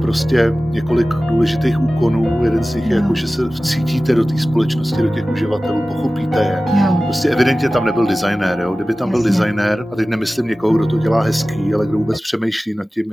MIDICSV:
0, 0, Header, 1, 2, 480
1, 0, Start_track
1, 0, Key_signature, -6, "minor"
1, 0, Tempo, 685714
1, 1582, Time_signature, 4, 2, 24, 8
1, 2057, Tempo, 666667
1, 3497, Tempo, 692841
1, 5417, Tempo, 722022
1, 6377, Tempo, 763359
1, 7337, Tempo, 728155
1, 8336, End_track
2, 0, Start_track
2, 0, Title_t, "Grand piano"
2, 0, Program_c, 0, 0
2, 0, Control_c, 0, 64, 127
2, 0, Note_on_c, 0, 27, 49
2, 0, Note_on_c, 0, 39, 54
2, 0, Note_on_c, 0, 46, 39
2, 0, Note_on_c, 0, 53, 41
2, 0, Note_on_c, 0, 63, 45
2, 0, Note_on_c, 0, 65, 44
2, 0, Note_on_c, 0, 68, 65
2, 0, Note_on_c, 0, 70, 55
2, 12, Note_off_c, 0, 46, 0
2, 12, Note_on_c, 0, 46, 41
2, 134, Note_on_c, 0, 51, 42
2, 136, Note_off_c, 0, 65, 0
2, 137, Note_off_c, 0, 70, 0
2, 138, Note_on_c, 0, 73, 71
2, 146, Note_on_c, 0, 65, 50
2, 148, Note_on_c, 0, 70, 46
2, 249, Note_off_c, 0, 46, 0
2, 259, Note_on_c, 0, 46, 40
2, 372, Note_off_c, 0, 53, 0
2, 382, Note_on_c, 0, 53, 45
2, 497, Note_off_c, 0, 46, 0
2, 508, Note_on_c, 0, 46, 39
2, 604, Note_off_c, 0, 63, 0
2, 619, Note_off_c, 0, 70, 0
2, 620, Note_off_c, 0, 39, 0
2, 621, Note_off_c, 0, 27, 0
2, 622, Note_on_c, 0, 75, 80
2, 630, Note_on_c, 0, 39, 52
2, 630, Note_on_c, 0, 70, 60
2, 631, Note_on_c, 0, 27, 49
2, 641, Note_off_c, 0, 73, 0
2, 736, Note_off_c, 0, 46, 0
2, 746, Note_on_c, 0, 46, 40
2, 850, Note_on_c, 0, 77, 79
2, 857, Note_off_c, 0, 53, 0
2, 868, Note_on_c, 0, 53, 43
2, 870, Note_off_c, 0, 75, 0
2, 976, Note_off_c, 0, 46, 0
2, 986, Note_on_c, 0, 46, 44
2, 1072, Note_off_c, 0, 51, 0
2, 1078, Note_off_c, 0, 65, 0
2, 1088, Note_on_c, 0, 73, 72
2, 1102, Note_on_c, 0, 51, 47
2, 1103, Note_off_c, 0, 77, 0
2, 1212, Note_off_c, 0, 46, 0
2, 1222, Note_on_c, 0, 46, 43
2, 1318, Note_on_c, 0, 75, 76
2, 1331, Note_off_c, 0, 53, 0
2, 1341, Note_on_c, 0, 53, 46
2, 1342, Note_off_c, 0, 73, 0
2, 1452, Note_off_c, 0, 46, 0
2, 1462, Note_on_c, 0, 46, 45
2, 1555, Note_off_c, 0, 39, 0
2, 1555, Note_off_c, 0, 70, 0
2, 1556, Note_off_c, 0, 27, 0
2, 1564, Note_on_c, 0, 77, 87
2, 1567, Note_off_c, 0, 51, 0
2, 1575, Note_off_c, 0, 53, 0
2, 1575, Note_on_c, 0, 71, 63
2, 1577, Note_on_c, 0, 27, 56
2, 1578, Note_off_c, 0, 75, 0
2, 1579, Note_off_c, 0, 46, 0
2, 1579, Note_on_c, 0, 73, 59
2, 1580, Note_on_c, 0, 39, 59
2, 1591, Control_c, 0, 64, 0
2, 1593, Note_off_c, 0, 68, 0
2, 1701, Note_on_c, 0, 47, 49
2, 1729, Control_c, 0, 64, 127
2, 1802, Note_on_c, 0, 75, 73
2, 1819, Note_off_c, 0, 77, 0
2, 1821, Note_on_c, 0, 54, 45
2, 1928, Note_off_c, 0, 47, 0
2, 1938, Note_on_c, 0, 47, 47
2, 2025, Note_off_c, 0, 73, 0
2, 2030, Note_off_c, 0, 75, 0
2, 2036, Note_on_c, 0, 73, 67
2, 2047, Note_on_c, 0, 66, 49
2, 2052, Note_on_c, 0, 51, 43
2, 2161, Note_off_c, 0, 47, 0
2, 2172, Note_on_c, 0, 47, 43
2, 2284, Note_off_c, 0, 54, 0
2, 2295, Note_on_c, 0, 54, 52
2, 2406, Note_off_c, 0, 47, 0
2, 2416, Note_on_c, 0, 47, 46
2, 2506, Note_off_c, 0, 71, 0
2, 2517, Note_off_c, 0, 27, 0
2, 2518, Note_off_c, 0, 39, 0
2, 2528, Note_on_c, 0, 27, 58
2, 2529, Note_on_c, 0, 39, 62
2, 2644, Note_off_c, 0, 47, 0
2, 2655, Note_on_c, 0, 47, 46
2, 2738, Note_off_c, 0, 73, 0
2, 2759, Note_off_c, 0, 54, 0
2, 2770, Note_on_c, 0, 54, 49
2, 2877, Note_off_c, 0, 47, 0
2, 2888, Note_on_c, 0, 47, 49
2, 2980, Note_off_c, 0, 66, 0
2, 2982, Note_off_c, 0, 51, 0
2, 3004, Note_on_c, 0, 51, 56
2, 3111, Note_off_c, 0, 47, 0
2, 3122, Note_on_c, 0, 47, 47
2, 3236, Note_off_c, 0, 54, 0
2, 3247, Note_on_c, 0, 54, 52
2, 3354, Note_off_c, 0, 47, 0
2, 3364, Note_on_c, 0, 47, 52
2, 3462, Note_off_c, 0, 27, 0
2, 3462, Note_off_c, 0, 39, 0
2, 3476, Note_off_c, 0, 51, 0
2, 3483, Note_on_c, 0, 32, 64
2, 3483, Note_on_c, 0, 70, 75
2, 3486, Note_off_c, 0, 54, 0
2, 3486, Note_on_c, 0, 44, 68
2, 3488, Note_off_c, 0, 47, 0
2, 3501, Note_on_c, 0, 63, 56
2, 3506, Control_c, 0, 64, 0
2, 3610, Control_c, 0, 64, 127
2, 3611, Note_on_c, 0, 51, 51
2, 3729, Note_on_c, 0, 59, 56
2, 3729, Note_on_c, 0, 71, 74
2, 3737, Note_off_c, 0, 70, 0
2, 3836, Note_off_c, 0, 51, 0
2, 3846, Note_on_c, 0, 51, 54
2, 3963, Note_off_c, 0, 59, 0
2, 3971, Note_off_c, 0, 71, 0
2, 3973, Note_on_c, 0, 59, 53
2, 3973, Note_on_c, 0, 77, 92
2, 3982, Note_on_c, 0, 71, 66
2, 3983, Note_on_c, 0, 70, 67
2, 4080, Note_off_c, 0, 51, 0
2, 4091, Note_on_c, 0, 51, 58
2, 4205, Note_off_c, 0, 59, 0
2, 4215, Note_on_c, 0, 59, 55
2, 4321, Note_off_c, 0, 51, 0
2, 4331, Note_on_c, 0, 51, 51
2, 4431, Note_off_c, 0, 63, 0
2, 4439, Note_off_c, 0, 44, 0
2, 4440, Note_off_c, 0, 32, 0
2, 4449, Note_on_c, 0, 44, 71
2, 4450, Note_on_c, 0, 32, 58
2, 4451, Note_off_c, 0, 70, 0
2, 4453, Note_off_c, 0, 71, 0
2, 4455, Note_on_c, 0, 78, 112
2, 4461, Note_on_c, 0, 70, 75
2, 4463, Note_on_c, 0, 71, 81
2, 4468, Note_off_c, 0, 77, 0
2, 4554, Note_off_c, 0, 51, 0
2, 4564, Note_on_c, 0, 51, 53
2, 4679, Note_off_c, 0, 59, 0
2, 4690, Note_on_c, 0, 59, 59
2, 4694, Note_on_c, 0, 80, 107
2, 4699, Note_off_c, 0, 78, 0
2, 4794, Note_off_c, 0, 51, 0
2, 4804, Note_on_c, 0, 51, 57
2, 4920, Note_off_c, 0, 59, 0
2, 4930, Note_on_c, 0, 59, 60
2, 4930, Note_on_c, 0, 77, 100
2, 4939, Note_off_c, 0, 80, 0
2, 5043, Note_off_c, 0, 51, 0
2, 5053, Note_on_c, 0, 51, 50
2, 5158, Note_off_c, 0, 59, 0
2, 5168, Note_on_c, 0, 59, 59
2, 5176, Note_on_c, 0, 78, 100
2, 5178, Note_off_c, 0, 77, 0
2, 5288, Note_off_c, 0, 51, 0
2, 5299, Note_on_c, 0, 51, 50
2, 5384, Note_off_c, 0, 44, 0
2, 5385, Note_off_c, 0, 32, 0
2, 5390, Note_off_c, 0, 70, 0
2, 5391, Note_off_c, 0, 71, 0
2, 5400, Note_off_c, 0, 78, 0
2, 5406, Note_off_c, 0, 59, 0
2, 5414, Note_off_c, 0, 51, 0
2, 5416, Note_on_c, 0, 80, 92
2, 5419, Note_on_c, 0, 34, 65
2, 5420, Note_on_c, 0, 46, 63
2, 5422, Note_on_c, 0, 75, 64
2, 5423, Note_on_c, 0, 77, 67
2, 5426, Control_c, 0, 64, 0
2, 5537, Note_on_c, 0, 53, 47
2, 5548, Control_c, 0, 64, 127
2, 5635, Note_off_c, 0, 80, 0
2, 5650, Note_on_c, 0, 63, 54
2, 5654, Note_on_c, 0, 78, 81
2, 5757, Note_off_c, 0, 53, 0
2, 5767, Note_on_c, 0, 53, 51
2, 5878, Note_off_c, 0, 77, 0
2, 5887, Note_on_c, 0, 58, 50
2, 5888, Note_on_c, 0, 77, 74
2, 5895, Note_off_c, 0, 78, 0
2, 5895, Note_on_c, 0, 70, 50
2, 5995, Note_off_c, 0, 53, 0
2, 6005, Note_on_c, 0, 53, 44
2, 6110, Note_off_c, 0, 63, 0
2, 6120, Note_on_c, 0, 63, 50
2, 6242, Note_off_c, 0, 53, 0
2, 6252, Note_on_c, 0, 53, 45
2, 6351, Note_off_c, 0, 34, 0
2, 6352, Note_off_c, 0, 46, 0
2, 6353, Note_off_c, 0, 75, 0
2, 6361, Note_off_c, 0, 58, 0
2, 6365, Note_off_c, 0, 63, 0
2, 6373, Note_off_c, 0, 53, 0
2, 6374, Note_on_c, 0, 34, 50
2, 6374, Note_on_c, 0, 46, 54
2, 6385, Control_c, 0, 64, 0
2, 6476, Control_c, 0, 64, 127
2, 6492, Note_on_c, 0, 53, 41
2, 6593, Note_off_c, 0, 77, 0
2, 6597, Note_off_c, 0, 70, 0
2, 6616, Note_on_c, 0, 65, 41
2, 6735, Note_off_c, 0, 53, 0
2, 6744, Note_on_c, 0, 53, 40
2, 6863, Note_on_c, 0, 62, 40
2, 6980, Note_off_c, 0, 53, 0
2, 6989, Note_on_c, 0, 53, 33
2, 7094, Note_off_c, 0, 65, 0
2, 7103, Note_on_c, 0, 65, 39
2, 7208, Note_off_c, 0, 53, 0
2, 7218, Note_on_c, 0, 53, 34
2, 7310, Note_off_c, 0, 34, 0
2, 7310, Note_off_c, 0, 46, 0
2, 7322, Note_off_c, 0, 62, 0
2, 7328, Note_off_c, 0, 65, 0
2, 7330, Note_off_c, 0, 53, 0
2, 7331, Note_on_c, 0, 27, 56
2, 7331, Note_on_c, 0, 39, 51
2, 7343, Note_on_c, 0, 66, 46
2, 7344, Note_on_c, 0, 65, 44
2, 7344, Note_on_c, 0, 70, 68
2, 7345, Control_c, 0, 64, 0
2, 7440, Control_c, 0, 64, 127
2, 7452, Note_on_c, 0, 46, 41
2, 7569, Note_on_c, 0, 54, 45
2, 7577, Note_on_c, 0, 71, 61
2, 7584, Note_off_c, 0, 70, 0
2, 7685, Note_off_c, 0, 46, 0
2, 7695, Note_on_c, 0, 46, 45
2, 7808, Note_off_c, 0, 65, 0
2, 7810, Note_on_c, 0, 73, 67
2, 7811, Note_on_c, 0, 51, 41
2, 7812, Note_off_c, 0, 66, 0
2, 7818, Note_on_c, 0, 65, 47
2, 7822, Note_on_c, 0, 66, 49
2, 7825, Note_off_c, 0, 71, 0
2, 7929, Note_off_c, 0, 46, 0
2, 7939, Note_on_c, 0, 46, 42
2, 8047, Note_off_c, 0, 54, 0
2, 8057, Note_on_c, 0, 54, 50
2, 8166, Note_off_c, 0, 46, 0
2, 8176, Note_on_c, 0, 46, 44
2, 8282, Note_off_c, 0, 27, 0
2, 8284, Note_off_c, 0, 39, 0
2, 8290, Note_on_c, 0, 75, 91
2, 8292, Note_on_c, 0, 27, 52
2, 8294, Note_off_c, 0, 66, 0
2, 8294, Note_on_c, 0, 39, 56
2, 8304, Note_on_c, 0, 66, 62
2, 8306, Note_on_c, 0, 70, 65
2, 8308, Note_off_c, 0, 73, 0
2, 8336, Note_off_c, 0, 27, 0
2, 8336, Note_off_c, 0, 39, 0
2, 8336, Note_off_c, 0, 46, 0
2, 8336, Note_off_c, 0, 51, 0
2, 8336, Note_off_c, 0, 54, 0
2, 8336, Note_off_c, 0, 65, 0
2, 8336, Note_off_c, 0, 66, 0
2, 8336, Note_off_c, 0, 70, 0
2, 8336, Note_off_c, 0, 75, 0
2, 8336, End_track
0, 0, End_of_file